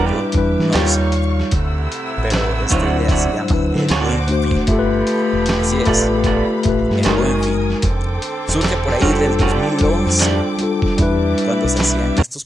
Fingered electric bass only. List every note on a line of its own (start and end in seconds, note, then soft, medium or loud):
0.00 0.10 E2 medium
0.35 0.55 E2 medium
0.59 0.72 E3 medium
0.75 1.41 D#2 loud
1.53 1.86 D2 loud
2.18 2.64 A1 medium
2.72 3.26 D2 medium
3.51 3.71 D2 medium
3.75 3.87 D3 medium
3.90 4.57 D2 loud
4.69 5.02 G1 loud
5.33 5.79 E1 medium
5.88 6.42 A1 medium
6.66 6.86 A1 medium
6.90 7.03 G2 medium
7.06 7.73 F#1 loud
7.84 8.17 F1 loud
8.48 8.95 E1 medium
9.03 9.57 F1 medium
9.82 10.02 F1 medium
10.06 10.39 F2 medium
10.99 11.33 E2 medium
11.64 12.10 B1 medium
12.19 12.22 E2 medium